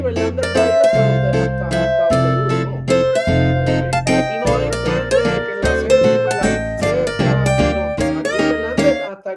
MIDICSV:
0, 0, Header, 1, 5, 480
1, 0, Start_track
1, 0, Key_signature, -1, "major"
1, 0, Tempo, 391389
1, 1148, Time_signature, 3, 2, 24, 8
1, 11164, End_track
2, 0, Start_track
2, 0, Title_t, "Steel-string acoustic guitar"
2, 0, Program_c, 0, 25
2, 528, Note_on_c, 0, 74, 89
2, 689, Note_off_c, 0, 74, 0
2, 701, Note_on_c, 0, 76, 92
2, 1001, Note_off_c, 0, 76, 0
2, 1025, Note_on_c, 0, 77, 90
2, 2115, Note_on_c, 0, 76, 81
2, 2392, Note_off_c, 0, 77, 0
2, 2604, Note_off_c, 0, 76, 0
2, 2609, Note_on_c, 0, 74, 92
2, 3337, Note_off_c, 0, 74, 0
2, 3559, Note_on_c, 0, 72, 90
2, 3867, Note_on_c, 0, 77, 96
2, 3870, Note_off_c, 0, 72, 0
2, 4772, Note_off_c, 0, 77, 0
2, 4816, Note_on_c, 0, 81, 102
2, 4877, Note_off_c, 0, 81, 0
2, 4990, Note_on_c, 0, 79, 100
2, 5435, Note_off_c, 0, 79, 0
2, 5483, Note_on_c, 0, 77, 98
2, 5564, Note_off_c, 0, 77, 0
2, 5795, Note_on_c, 0, 74, 102
2, 6231, Note_off_c, 0, 74, 0
2, 6268, Note_on_c, 0, 74, 99
2, 6927, Note_off_c, 0, 74, 0
2, 6932, Note_on_c, 0, 75, 96
2, 7012, Note_off_c, 0, 75, 0
2, 7233, Note_on_c, 0, 72, 93
2, 7717, Note_off_c, 0, 72, 0
2, 7735, Note_on_c, 0, 81, 97
2, 7884, Note_off_c, 0, 81, 0
2, 7884, Note_on_c, 0, 79, 92
2, 8368, Note_off_c, 0, 79, 0
2, 8373, Note_on_c, 0, 77, 96
2, 8452, Note_off_c, 0, 77, 0
2, 8669, Note_on_c, 0, 74, 86
2, 9148, Note_on_c, 0, 79, 94
2, 9154, Note_off_c, 0, 74, 0
2, 9748, Note_off_c, 0, 79, 0
2, 9817, Note_on_c, 0, 77, 89
2, 9895, Note_off_c, 0, 77, 0
2, 10117, Note_on_c, 0, 75, 95
2, 10776, Note_off_c, 0, 75, 0
2, 10781, Note_on_c, 0, 77, 89
2, 11164, Note_off_c, 0, 77, 0
2, 11164, End_track
3, 0, Start_track
3, 0, Title_t, "Clarinet"
3, 0, Program_c, 1, 71
3, 496, Note_on_c, 1, 70, 68
3, 656, Note_off_c, 1, 70, 0
3, 663, Note_on_c, 1, 72, 80
3, 951, Note_off_c, 1, 72, 0
3, 981, Note_on_c, 1, 72, 81
3, 2063, Note_off_c, 1, 72, 0
3, 2096, Note_on_c, 1, 72, 73
3, 2548, Note_off_c, 1, 72, 0
3, 2582, Note_on_c, 1, 69, 86
3, 3323, Note_off_c, 1, 69, 0
3, 3544, Note_on_c, 1, 69, 81
3, 3826, Note_off_c, 1, 69, 0
3, 3833, Note_on_c, 1, 72, 79
3, 4755, Note_off_c, 1, 72, 0
3, 4812, Note_on_c, 1, 77, 85
3, 4891, Note_off_c, 1, 77, 0
3, 4981, Note_on_c, 1, 75, 92
3, 5430, Note_off_c, 1, 75, 0
3, 5459, Note_on_c, 1, 74, 86
3, 5599, Note_off_c, 1, 74, 0
3, 5764, Note_on_c, 1, 70, 75
3, 6215, Note_off_c, 1, 70, 0
3, 6265, Note_on_c, 1, 70, 86
3, 6866, Note_off_c, 1, 70, 0
3, 6914, Note_on_c, 1, 72, 86
3, 7110, Note_off_c, 1, 72, 0
3, 7222, Note_on_c, 1, 69, 66
3, 7681, Note_off_c, 1, 69, 0
3, 7689, Note_on_c, 1, 78, 74
3, 7893, Note_on_c, 1, 75, 81
3, 7912, Note_off_c, 1, 78, 0
3, 8354, Note_off_c, 1, 75, 0
3, 8361, Note_on_c, 1, 74, 89
3, 8496, Note_off_c, 1, 74, 0
3, 8669, Note_on_c, 1, 70, 65
3, 9108, Note_off_c, 1, 70, 0
3, 9140, Note_on_c, 1, 74, 85
3, 9743, Note_off_c, 1, 74, 0
3, 9809, Note_on_c, 1, 73, 84
3, 9942, Note_off_c, 1, 73, 0
3, 10105, Note_on_c, 1, 70, 69
3, 10706, Note_off_c, 1, 70, 0
3, 10758, Note_on_c, 1, 73, 85
3, 11164, Note_off_c, 1, 73, 0
3, 11164, End_track
4, 0, Start_track
4, 0, Title_t, "Steel-string acoustic guitar"
4, 0, Program_c, 2, 25
4, 194, Note_on_c, 2, 53, 76
4, 195, Note_on_c, 2, 60, 74
4, 199, Note_on_c, 2, 64, 85
4, 208, Note_on_c, 2, 69, 87
4, 331, Note_off_c, 2, 53, 0
4, 332, Note_off_c, 2, 60, 0
4, 334, Note_off_c, 2, 64, 0
4, 338, Note_off_c, 2, 69, 0
4, 667, Note_on_c, 2, 60, 83
4, 670, Note_on_c, 2, 53, 82
4, 677, Note_on_c, 2, 64, 99
4, 681, Note_on_c, 2, 69, 97
4, 808, Note_off_c, 2, 60, 0
4, 810, Note_off_c, 2, 53, 0
4, 814, Note_off_c, 2, 64, 0
4, 815, Note_off_c, 2, 69, 0
4, 1149, Note_on_c, 2, 60, 62
4, 1151, Note_on_c, 2, 53, 62
4, 1161, Note_on_c, 2, 64, 64
4, 1168, Note_on_c, 2, 69, 65
4, 1415, Note_off_c, 2, 60, 0
4, 1416, Note_off_c, 2, 53, 0
4, 1421, Note_off_c, 2, 64, 0
4, 1425, Note_off_c, 2, 69, 0
4, 1629, Note_on_c, 2, 53, 76
4, 1630, Note_on_c, 2, 64, 90
4, 1634, Note_on_c, 2, 60, 81
4, 1643, Note_on_c, 2, 69, 82
4, 1770, Note_off_c, 2, 53, 0
4, 1770, Note_off_c, 2, 64, 0
4, 1773, Note_off_c, 2, 60, 0
4, 1777, Note_off_c, 2, 69, 0
4, 2095, Note_on_c, 2, 53, 80
4, 2096, Note_on_c, 2, 60, 90
4, 2103, Note_on_c, 2, 64, 85
4, 2109, Note_on_c, 2, 69, 85
4, 2243, Note_off_c, 2, 53, 0
4, 2243, Note_off_c, 2, 60, 0
4, 2247, Note_off_c, 2, 64, 0
4, 2250, Note_off_c, 2, 69, 0
4, 2574, Note_on_c, 2, 53, 66
4, 2590, Note_on_c, 2, 60, 63
4, 2591, Note_on_c, 2, 64, 67
4, 2593, Note_on_c, 2, 69, 68
4, 2848, Note_off_c, 2, 53, 0
4, 2856, Note_off_c, 2, 60, 0
4, 2856, Note_off_c, 2, 64, 0
4, 2857, Note_off_c, 2, 69, 0
4, 3056, Note_on_c, 2, 53, 91
4, 3064, Note_on_c, 2, 60, 86
4, 3067, Note_on_c, 2, 64, 94
4, 3069, Note_on_c, 2, 69, 92
4, 3204, Note_off_c, 2, 53, 0
4, 3208, Note_off_c, 2, 60, 0
4, 3209, Note_off_c, 2, 64, 0
4, 3210, Note_off_c, 2, 69, 0
4, 3527, Note_on_c, 2, 53, 88
4, 3528, Note_on_c, 2, 60, 88
4, 3536, Note_on_c, 2, 64, 91
4, 3546, Note_on_c, 2, 69, 96
4, 3679, Note_off_c, 2, 53, 0
4, 3679, Note_off_c, 2, 60, 0
4, 3684, Note_off_c, 2, 64, 0
4, 3688, Note_off_c, 2, 69, 0
4, 4011, Note_on_c, 2, 53, 63
4, 4022, Note_on_c, 2, 60, 62
4, 4023, Note_on_c, 2, 63, 73
4, 4027, Note_on_c, 2, 69, 70
4, 4286, Note_off_c, 2, 53, 0
4, 4291, Note_off_c, 2, 60, 0
4, 4292, Note_off_c, 2, 63, 0
4, 4294, Note_off_c, 2, 69, 0
4, 4493, Note_on_c, 2, 53, 86
4, 4498, Note_on_c, 2, 60, 85
4, 4500, Note_on_c, 2, 63, 90
4, 4502, Note_on_c, 2, 69, 88
4, 4641, Note_off_c, 2, 53, 0
4, 4644, Note_off_c, 2, 60, 0
4, 4645, Note_off_c, 2, 63, 0
4, 4646, Note_off_c, 2, 69, 0
4, 4994, Note_on_c, 2, 53, 87
4, 5002, Note_on_c, 2, 63, 97
4, 5005, Note_on_c, 2, 60, 98
4, 5009, Note_on_c, 2, 69, 98
4, 5132, Note_off_c, 2, 53, 0
4, 5136, Note_off_c, 2, 63, 0
4, 5137, Note_off_c, 2, 60, 0
4, 5139, Note_off_c, 2, 69, 0
4, 5472, Note_on_c, 2, 50, 72
4, 5477, Note_on_c, 2, 58, 71
4, 5481, Note_on_c, 2, 53, 66
4, 5482, Note_on_c, 2, 62, 74
4, 5484, Note_on_c, 2, 69, 71
4, 5736, Note_off_c, 2, 50, 0
4, 5739, Note_off_c, 2, 58, 0
4, 5740, Note_off_c, 2, 53, 0
4, 5741, Note_off_c, 2, 62, 0
4, 5742, Note_off_c, 2, 69, 0
4, 5949, Note_on_c, 2, 50, 88
4, 5955, Note_on_c, 2, 53, 88
4, 5956, Note_on_c, 2, 58, 95
4, 5957, Note_on_c, 2, 62, 96
4, 5959, Note_on_c, 2, 69, 96
4, 6089, Note_off_c, 2, 50, 0
4, 6092, Note_off_c, 2, 53, 0
4, 6092, Note_off_c, 2, 58, 0
4, 6093, Note_off_c, 2, 62, 0
4, 6094, Note_off_c, 2, 69, 0
4, 6432, Note_on_c, 2, 50, 84
4, 6435, Note_on_c, 2, 58, 93
4, 6436, Note_on_c, 2, 53, 86
4, 6437, Note_on_c, 2, 62, 98
4, 6442, Note_on_c, 2, 69, 102
4, 6570, Note_off_c, 2, 50, 0
4, 6572, Note_off_c, 2, 53, 0
4, 6572, Note_off_c, 2, 58, 0
4, 6573, Note_off_c, 2, 62, 0
4, 6575, Note_off_c, 2, 69, 0
4, 6897, Note_on_c, 2, 50, 63
4, 6897, Note_on_c, 2, 57, 64
4, 6905, Note_on_c, 2, 66, 68
4, 6909, Note_on_c, 2, 60, 64
4, 6916, Note_on_c, 2, 69, 67
4, 7167, Note_off_c, 2, 50, 0
4, 7167, Note_off_c, 2, 57, 0
4, 7172, Note_off_c, 2, 66, 0
4, 7174, Note_off_c, 2, 60, 0
4, 7177, Note_off_c, 2, 69, 0
4, 7398, Note_on_c, 2, 50, 76
4, 7403, Note_on_c, 2, 57, 82
4, 7403, Note_on_c, 2, 60, 80
4, 7407, Note_on_c, 2, 66, 84
4, 7407, Note_on_c, 2, 69, 91
4, 7533, Note_off_c, 2, 50, 0
4, 7535, Note_off_c, 2, 60, 0
4, 7536, Note_off_c, 2, 57, 0
4, 7537, Note_off_c, 2, 66, 0
4, 7537, Note_off_c, 2, 69, 0
4, 7878, Note_on_c, 2, 50, 93
4, 7880, Note_on_c, 2, 57, 94
4, 7887, Note_on_c, 2, 60, 91
4, 7899, Note_on_c, 2, 66, 94
4, 7899, Note_on_c, 2, 69, 104
4, 8012, Note_off_c, 2, 50, 0
4, 8014, Note_off_c, 2, 57, 0
4, 8017, Note_off_c, 2, 60, 0
4, 8023, Note_off_c, 2, 66, 0
4, 8023, Note_off_c, 2, 69, 0
4, 8351, Note_on_c, 2, 50, 63
4, 8355, Note_on_c, 2, 58, 67
4, 8358, Note_on_c, 2, 53, 67
4, 8359, Note_on_c, 2, 62, 67
4, 8361, Note_on_c, 2, 67, 74
4, 8614, Note_off_c, 2, 50, 0
4, 8616, Note_off_c, 2, 58, 0
4, 8618, Note_off_c, 2, 53, 0
4, 8618, Note_off_c, 2, 62, 0
4, 8619, Note_off_c, 2, 67, 0
4, 8818, Note_on_c, 2, 50, 77
4, 8820, Note_on_c, 2, 53, 96
4, 8829, Note_on_c, 2, 58, 88
4, 8829, Note_on_c, 2, 62, 85
4, 8837, Note_on_c, 2, 67, 90
4, 8962, Note_off_c, 2, 50, 0
4, 8963, Note_off_c, 2, 53, 0
4, 8968, Note_off_c, 2, 58, 0
4, 8968, Note_off_c, 2, 62, 0
4, 8972, Note_off_c, 2, 67, 0
4, 9294, Note_on_c, 2, 50, 91
4, 9303, Note_on_c, 2, 53, 92
4, 9306, Note_on_c, 2, 62, 87
4, 9308, Note_on_c, 2, 58, 97
4, 9315, Note_on_c, 2, 67, 94
4, 9440, Note_off_c, 2, 50, 0
4, 9445, Note_off_c, 2, 53, 0
4, 9446, Note_off_c, 2, 62, 0
4, 9447, Note_off_c, 2, 58, 0
4, 9451, Note_off_c, 2, 67, 0
4, 9778, Note_on_c, 2, 51, 67
4, 9783, Note_on_c, 2, 58, 68
4, 9792, Note_on_c, 2, 61, 64
4, 9797, Note_on_c, 2, 70, 73
4, 9799, Note_on_c, 2, 67, 76
4, 10047, Note_off_c, 2, 51, 0
4, 10050, Note_off_c, 2, 58, 0
4, 10054, Note_off_c, 2, 61, 0
4, 10057, Note_off_c, 2, 70, 0
4, 10058, Note_off_c, 2, 67, 0
4, 10283, Note_on_c, 2, 51, 89
4, 10284, Note_on_c, 2, 58, 85
4, 10287, Note_on_c, 2, 61, 85
4, 10290, Note_on_c, 2, 67, 98
4, 10291, Note_on_c, 2, 70, 98
4, 10414, Note_off_c, 2, 51, 0
4, 10415, Note_off_c, 2, 58, 0
4, 10416, Note_off_c, 2, 61, 0
4, 10418, Note_off_c, 2, 67, 0
4, 10418, Note_off_c, 2, 70, 0
4, 10759, Note_on_c, 2, 51, 88
4, 10762, Note_on_c, 2, 58, 88
4, 10763, Note_on_c, 2, 61, 92
4, 10763, Note_on_c, 2, 67, 102
4, 10776, Note_on_c, 2, 70, 92
4, 10892, Note_off_c, 2, 51, 0
4, 10894, Note_off_c, 2, 58, 0
4, 10894, Note_off_c, 2, 67, 0
4, 10895, Note_off_c, 2, 61, 0
4, 10901, Note_off_c, 2, 70, 0
4, 11164, End_track
5, 0, Start_track
5, 0, Title_t, "Upright bass"
5, 0, Program_c, 3, 32
5, 0, Note_on_c, 3, 41, 81
5, 860, Note_off_c, 3, 41, 0
5, 1140, Note_on_c, 3, 36, 74
5, 2296, Note_off_c, 3, 36, 0
5, 2580, Note_on_c, 3, 29, 81
5, 3736, Note_off_c, 3, 29, 0
5, 4012, Note_on_c, 3, 29, 87
5, 5170, Note_off_c, 3, 29, 0
5, 5455, Note_on_c, 3, 34, 85
5, 6611, Note_off_c, 3, 34, 0
5, 6901, Note_on_c, 3, 38, 89
5, 7287, Note_off_c, 3, 38, 0
5, 7374, Note_on_c, 3, 34, 76
5, 7787, Note_off_c, 3, 34, 0
5, 7863, Note_on_c, 3, 33, 84
5, 8272, Note_off_c, 3, 33, 0
5, 8335, Note_on_c, 3, 31, 81
5, 8723, Note_off_c, 3, 31, 0
5, 8818, Note_on_c, 3, 36, 83
5, 9229, Note_off_c, 3, 36, 0
5, 9315, Note_on_c, 3, 38, 85
5, 9719, Note_off_c, 3, 38, 0
5, 9786, Note_on_c, 3, 39, 88
5, 10937, Note_off_c, 3, 39, 0
5, 11164, End_track
0, 0, End_of_file